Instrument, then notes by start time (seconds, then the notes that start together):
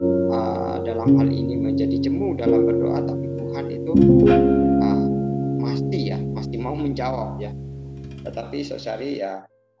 upright piano
Already playing: F#2 C#4 F4 A#4 C#5
1.06 C#3
2.46 C#4 F4 A#4
3.94 C#2 F4
4.02 C#3
4.09 C4
4.15 F4
4.22 G#4
4.30 F5